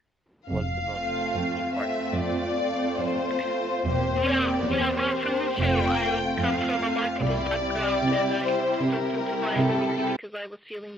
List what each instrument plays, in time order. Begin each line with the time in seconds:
0.48 double bass section F1, cello section F2, violin section F5
0.92 viola section A3 C4, violin section C4 F4
1.35 cello section F2
1.75 viola section A3 C4, violin section C4 F4 E5
2.15 cello section F2, violin section D5
2.57 viola section A3 C4, violin section C4 F4
3.00 cello section F2, violin section C5
3.43 viola section A3 C4, violin section C4 F4
3.84 double bass section E1, cello section E2, viola section A#3 C4, violin section C4 G4 C5
4.26 viola section A#3 C4, violin section C4 G4 D5
4.68 cello section E2, violin section C5
5.13 viola section A#3 C4, violin section C4 G4
5.58 double bass section F1, cello section F2, viola section A3 C4, violin section C4 F4 G5
6.00 viola section A3 C4, violin section C4 F4
6.40 cello section F2, violin section F5
6.80 viola section A3 C4, violin section C4 F4
7.21 double bass section C2, cello section C3, viola section G3 C4, violin section E4 G4 D5
7.63 viola section G3 C4, violin section E4 G4
8.04 cello section C3
8.41 viola section G3 C4, violin section E4 G4 C5
8.81 cello section C3, violin section A#4
9.19 viola section G3 C4, violin section E4 G4
9.57 cello section C3, violin section A4
9.96 viola section G3 C4, violin section E4 G4